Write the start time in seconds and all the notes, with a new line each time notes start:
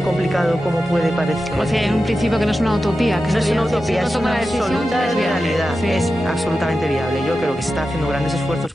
Already playing: C#2 C#3 D#3 F3 F#3 G#3 F#4 G#4 D#5 F5 F#5
0.07 F5 F#5
0.59 C#3 F3 F4 G#4 F5 G#5
1.11 F4 F5
1.63 D#2 C3 D#3 F#3 C4 C5 F5 F#5
2.15 G#3 D#5
2.65 C3 D#3 D#4 G#4 D#5 F#5 A#5
3.16 C3 F#5
3.67 G#4 G#5
4.17 G#3 F#4 G#4 G#5
4.67 F2 D#3 F3 C4 G#4 C5 F5 C6
5.18 F4
5.68 A#3 A#4 C#5 F5 G#5 A#5
6.18 D#5 G#5
6.68 G#3 G#4 F5 G#5
7.67 C#2 C#3 C#4 C#5 F5 A#5
8.17 C#4 G#5